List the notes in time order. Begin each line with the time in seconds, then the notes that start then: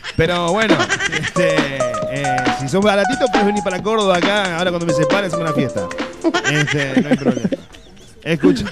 0.26 D#1, kick
0.48 open hi-hat
0.62 D#1, finger snap, closed hi-hat
0.70 snare
0.84 closed hi-hat
0.92 finger snap, open hi-hat
1.06 closed hi-hat
1.14 D#1
1.28 closed hi-hat
1.36 D#1 C#5, kick, open hi-hat
1.50 C#5, closed hi-hat
1.58 snare
1.80 D#1 D#5, open hi-hat
1.94 D#5, open hi-hat
2.02 kick
2.16 D#1, open hi-hat
2.24 F#5, open hi-hat
2.38 D#1 F#5, finger snap, closed hi-hat
2.46 snare
2.60 closed hi-hat
2.68 open hi-hat
2.82 kick, closed hi-hat
3.04 F#5, closed hi-hat
3.13 D#1, kick, open hi-hat
3.26 closed hi-hat
3.35 G#5, snare
3.57 D1, open hi-hat
3.70 closed hi-hat
3.79 D1 C4 E4 F4 A4, kick
4.01 open hi-hat
4.14 D1, finger snap, closed hi-hat
4.23 snare
4.37 closed hi-hat
4.45 finger snap, open hi-hat
4.59 closed hi-hat
4.67 D1
4.81 closed hi-hat
4.89 D1 C5, kick, open hi-hat
5.03 C5, closed hi-hat
5.11 snare
5.33 D1 D5, open hi-hat
5.47 D5, open hi-hat
5.55 kick
5.69 D1, open hi-hat
5.77 C5, open hi-hat
5.91 D1, finger snap, closed hi-hat
5.99 snare
6.13 closed hi-hat
6.21 open hi-hat
6.35 A4, kick, closed hi-hat
6.57 closed hi-hat
6.65 D1 A4, kick, open hi-hat
6.79 closed hi-hat
6.88 snare
7.01 D1, kick
7.10 A1, open hi-hat
7.23 A1, closed hi-hat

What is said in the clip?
Pero bueno, este, eh, si sos baratito, podés venir para Córdoba acá. Ahora cuando me separe, hacemos una fiesta. Este, no hay problema. Escucha.